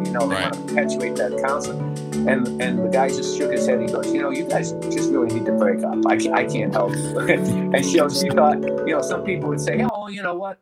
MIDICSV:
0, 0, Header, 1, 4, 480
1, 0, Start_track
1, 0, Key_signature, 3, "major"
1, 0, Tempo, 317628
1, 2481, Time_signature, 12, 3, 24, 8
1, 14946, End_track
2, 0, Start_track
2, 0, Title_t, "Kalimba"
2, 0, Program_c, 0, 108
2, 0, Note_on_c, 0, 54, 82
2, 308, Note_on_c, 0, 69, 63
2, 314, Note_off_c, 0, 54, 0
2, 541, Note_on_c, 0, 61, 77
2, 1030, Note_off_c, 0, 61, 0
2, 1031, Note_on_c, 0, 66, 72
2, 1034, Note_off_c, 0, 69, 0
2, 1274, Note_off_c, 0, 66, 0
2, 1513, Note_on_c, 0, 71, 60
2, 1745, Note_on_c, 0, 57, 81
2, 1987, Note_on_c, 0, 69, 72
2, 2209, Note_off_c, 0, 69, 0
2, 2227, Note_on_c, 0, 69, 77
2, 2228, Note_on_c, 0, 78, 66
2, 2234, Note_off_c, 0, 57, 0
2, 2238, Note_off_c, 0, 71, 0
2, 2716, Note_off_c, 0, 69, 0
2, 2719, Note_on_c, 0, 50, 80
2, 2957, Note_off_c, 0, 78, 0
2, 3202, Note_off_c, 0, 50, 0
2, 3211, Note_on_c, 0, 66, 65
2, 3436, Note_on_c, 0, 57, 75
2, 3922, Note_off_c, 0, 57, 0
2, 3930, Note_off_c, 0, 66, 0
2, 3939, Note_on_c, 0, 62, 79
2, 4174, Note_off_c, 0, 62, 0
2, 4422, Note_on_c, 0, 68, 68
2, 4669, Note_on_c, 0, 54, 75
2, 4908, Note_on_c, 0, 66, 68
2, 5121, Note_off_c, 0, 66, 0
2, 5137, Note_off_c, 0, 68, 0
2, 5139, Note_on_c, 0, 66, 73
2, 5140, Note_off_c, 0, 54, 0
2, 5144, Note_on_c, 0, 74, 63
2, 5616, Note_off_c, 0, 66, 0
2, 5616, Note_on_c, 0, 57, 80
2, 5858, Note_off_c, 0, 74, 0
2, 6087, Note_on_c, 0, 73, 61
2, 6094, Note_off_c, 0, 57, 0
2, 6324, Note_on_c, 0, 64, 72
2, 6809, Note_off_c, 0, 64, 0
2, 6811, Note_off_c, 0, 73, 0
2, 6822, Note_on_c, 0, 69, 75
2, 7058, Note_off_c, 0, 69, 0
2, 7286, Note_on_c, 0, 66, 63
2, 7524, Note_on_c, 0, 52, 76
2, 7765, Note_on_c, 0, 64, 71
2, 7990, Note_off_c, 0, 64, 0
2, 8008, Note_on_c, 0, 64, 73
2, 8009, Note_off_c, 0, 52, 0
2, 8010, Note_off_c, 0, 66, 0
2, 8011, Note_on_c, 0, 73, 60
2, 8482, Note_on_c, 0, 57, 83
2, 8491, Note_off_c, 0, 64, 0
2, 8732, Note_off_c, 0, 73, 0
2, 8956, Note_on_c, 0, 73, 68
2, 8968, Note_off_c, 0, 57, 0
2, 9196, Note_on_c, 0, 64, 79
2, 9445, Note_on_c, 0, 71, 67
2, 9678, Note_on_c, 0, 69, 83
2, 9684, Note_off_c, 0, 64, 0
2, 9684, Note_off_c, 0, 73, 0
2, 9925, Note_off_c, 0, 69, 0
2, 10168, Note_off_c, 0, 71, 0
2, 10168, Note_on_c, 0, 64, 70
2, 10397, Note_on_c, 0, 50, 84
2, 10643, Note_on_c, 0, 69, 72
2, 10880, Note_on_c, 0, 62, 84
2, 10881, Note_on_c, 0, 66, 64
2, 10883, Note_off_c, 0, 50, 0
2, 10888, Note_off_c, 0, 64, 0
2, 11351, Note_on_c, 0, 54, 82
2, 11364, Note_off_c, 0, 62, 0
2, 11365, Note_off_c, 0, 69, 0
2, 11604, Note_off_c, 0, 66, 0
2, 11838, Note_off_c, 0, 54, 0
2, 11840, Note_on_c, 0, 69, 66
2, 12079, Note_on_c, 0, 61, 84
2, 12321, Note_on_c, 0, 68, 66
2, 12557, Note_on_c, 0, 66, 81
2, 12561, Note_off_c, 0, 69, 0
2, 12562, Note_off_c, 0, 61, 0
2, 12800, Note_off_c, 0, 66, 0
2, 13038, Note_on_c, 0, 71, 70
2, 13041, Note_off_c, 0, 68, 0
2, 13266, Note_on_c, 0, 57, 86
2, 13515, Note_on_c, 0, 76, 73
2, 13747, Note_on_c, 0, 69, 82
2, 13748, Note_on_c, 0, 73, 65
2, 13753, Note_off_c, 0, 57, 0
2, 13758, Note_off_c, 0, 71, 0
2, 14232, Note_off_c, 0, 69, 0
2, 14232, Note_on_c, 0, 50, 83
2, 14236, Note_off_c, 0, 76, 0
2, 14471, Note_off_c, 0, 73, 0
2, 14714, Note_off_c, 0, 50, 0
2, 14717, Note_on_c, 0, 66, 67
2, 14946, Note_off_c, 0, 66, 0
2, 14946, End_track
3, 0, Start_track
3, 0, Title_t, "Marimba"
3, 0, Program_c, 1, 12
3, 0, Note_on_c, 1, 66, 61
3, 0, Note_on_c, 1, 69, 70
3, 309, Note_on_c, 1, 61, 84
3, 318, Note_off_c, 1, 69, 0
3, 557, Note_off_c, 1, 66, 0
3, 793, Note_off_c, 1, 61, 0
3, 1034, Note_on_c, 1, 57, 75
3, 1275, Note_on_c, 1, 76, 65
3, 1513, Note_on_c, 1, 69, 66
3, 1517, Note_off_c, 1, 57, 0
3, 1740, Note_off_c, 1, 69, 0
3, 1758, Note_on_c, 1, 69, 77
3, 1999, Note_off_c, 1, 76, 0
3, 1999, Note_on_c, 1, 73, 68
3, 2240, Note_off_c, 1, 69, 0
3, 2485, Note_on_c, 1, 66, 69
3, 2486, Note_on_c, 1, 50, 80
3, 2722, Note_off_c, 1, 73, 0
3, 2726, Note_on_c, 1, 62, 61
3, 2965, Note_off_c, 1, 50, 0
3, 3206, Note_off_c, 1, 66, 0
3, 3208, Note_on_c, 1, 57, 86
3, 3447, Note_off_c, 1, 62, 0
3, 3688, Note_off_c, 1, 57, 0
3, 3946, Note_on_c, 1, 54, 78
3, 4189, Note_on_c, 1, 73, 67
3, 4418, Note_off_c, 1, 54, 0
3, 4432, Note_on_c, 1, 66, 63
3, 4649, Note_off_c, 1, 66, 0
3, 4667, Note_on_c, 1, 66, 78
3, 4900, Note_off_c, 1, 73, 0
3, 4905, Note_on_c, 1, 69, 62
3, 5139, Note_off_c, 1, 66, 0
3, 5386, Note_on_c, 1, 57, 77
3, 5387, Note_on_c, 1, 73, 73
3, 5601, Note_off_c, 1, 69, 0
3, 5620, Note_on_c, 1, 69, 62
3, 5859, Note_off_c, 1, 57, 0
3, 6099, Note_on_c, 1, 64, 75
3, 6100, Note_off_c, 1, 73, 0
3, 6337, Note_off_c, 1, 69, 0
3, 6576, Note_off_c, 1, 64, 0
3, 6811, Note_on_c, 1, 52, 78
3, 7046, Note_on_c, 1, 71, 66
3, 7289, Note_on_c, 1, 64, 62
3, 7292, Note_off_c, 1, 52, 0
3, 7520, Note_off_c, 1, 64, 0
3, 7538, Note_on_c, 1, 64, 75
3, 7770, Note_off_c, 1, 71, 0
3, 7776, Note_on_c, 1, 68, 61
3, 8016, Note_off_c, 1, 64, 0
3, 8249, Note_on_c, 1, 73, 74
3, 8250, Note_on_c, 1, 57, 89
3, 8487, Note_on_c, 1, 69, 63
3, 8495, Note_off_c, 1, 68, 0
3, 8732, Note_off_c, 1, 57, 0
3, 8964, Note_on_c, 1, 64, 84
3, 8971, Note_off_c, 1, 73, 0
3, 9210, Note_off_c, 1, 69, 0
3, 9448, Note_off_c, 1, 64, 0
3, 9448, Note_on_c, 1, 76, 61
3, 9682, Note_on_c, 1, 50, 86
3, 9928, Note_on_c, 1, 62, 71
3, 9930, Note_off_c, 1, 76, 0
3, 10162, Note_on_c, 1, 66, 67
3, 10167, Note_off_c, 1, 50, 0
3, 10388, Note_off_c, 1, 62, 0
3, 10406, Note_on_c, 1, 62, 83
3, 10646, Note_on_c, 1, 69, 70
3, 10885, Note_off_c, 1, 66, 0
3, 10888, Note_off_c, 1, 62, 0
3, 11107, Note_off_c, 1, 69, 0
3, 11125, Note_on_c, 1, 69, 70
3, 11129, Note_on_c, 1, 54, 89
3, 11360, Note_on_c, 1, 66, 63
3, 11608, Note_off_c, 1, 54, 0
3, 11838, Note_on_c, 1, 61, 85
3, 11845, Note_off_c, 1, 69, 0
3, 12082, Note_off_c, 1, 66, 0
3, 12316, Note_on_c, 1, 73, 60
3, 12321, Note_off_c, 1, 61, 0
3, 12554, Note_on_c, 1, 57, 81
3, 12799, Note_off_c, 1, 73, 0
3, 12799, Note_on_c, 1, 69, 74
3, 13037, Note_on_c, 1, 73, 65
3, 13038, Note_off_c, 1, 57, 0
3, 13258, Note_off_c, 1, 69, 0
3, 13277, Note_on_c, 1, 69, 81
3, 13510, Note_on_c, 1, 76, 67
3, 13758, Note_off_c, 1, 69, 0
3, 13758, Note_off_c, 1, 73, 0
3, 13990, Note_on_c, 1, 50, 80
3, 13990, Note_on_c, 1, 66, 75
3, 14229, Note_on_c, 1, 62, 65
3, 14233, Note_off_c, 1, 76, 0
3, 14473, Note_off_c, 1, 50, 0
3, 14699, Note_on_c, 1, 57, 88
3, 14712, Note_off_c, 1, 66, 0
3, 14946, Note_off_c, 1, 57, 0
3, 14946, Note_off_c, 1, 62, 0
3, 14946, End_track
4, 0, Start_track
4, 0, Title_t, "Drums"
4, 77, Note_on_c, 9, 70, 59
4, 228, Note_off_c, 9, 70, 0
4, 304, Note_on_c, 9, 70, 70
4, 455, Note_off_c, 9, 70, 0
4, 801, Note_on_c, 9, 70, 56
4, 952, Note_off_c, 9, 70, 0
4, 1027, Note_on_c, 9, 70, 74
4, 1178, Note_off_c, 9, 70, 0
4, 1512, Note_on_c, 9, 70, 57
4, 1663, Note_off_c, 9, 70, 0
4, 1755, Note_on_c, 9, 70, 69
4, 1906, Note_off_c, 9, 70, 0
4, 2240, Note_on_c, 9, 70, 52
4, 2391, Note_off_c, 9, 70, 0
4, 2478, Note_on_c, 9, 70, 70
4, 2629, Note_off_c, 9, 70, 0
4, 2965, Note_on_c, 9, 70, 52
4, 3116, Note_off_c, 9, 70, 0
4, 3212, Note_on_c, 9, 70, 69
4, 3363, Note_off_c, 9, 70, 0
4, 3707, Note_on_c, 9, 70, 51
4, 3859, Note_off_c, 9, 70, 0
4, 3949, Note_on_c, 9, 70, 70
4, 4100, Note_off_c, 9, 70, 0
4, 4429, Note_on_c, 9, 70, 55
4, 4580, Note_off_c, 9, 70, 0
4, 4667, Note_on_c, 9, 70, 70
4, 4818, Note_off_c, 9, 70, 0
4, 5149, Note_on_c, 9, 70, 52
4, 5300, Note_off_c, 9, 70, 0
4, 5387, Note_on_c, 9, 70, 71
4, 5539, Note_off_c, 9, 70, 0
4, 5858, Note_on_c, 9, 70, 60
4, 6009, Note_off_c, 9, 70, 0
4, 6091, Note_on_c, 9, 70, 70
4, 6242, Note_off_c, 9, 70, 0
4, 6574, Note_on_c, 9, 70, 54
4, 6725, Note_off_c, 9, 70, 0
4, 6803, Note_on_c, 9, 70, 86
4, 6954, Note_off_c, 9, 70, 0
4, 7284, Note_on_c, 9, 70, 66
4, 7435, Note_off_c, 9, 70, 0
4, 7515, Note_on_c, 9, 70, 76
4, 7666, Note_off_c, 9, 70, 0
4, 8001, Note_on_c, 9, 70, 63
4, 8152, Note_off_c, 9, 70, 0
4, 14946, End_track
0, 0, End_of_file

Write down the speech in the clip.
You know, they right. want to perpetuate that counseling. And and the guy just shook his head. He goes, you know, you guys just really need to break up. I can't, I can't help you. and she, she thought, you know, some people would say, oh, you know what?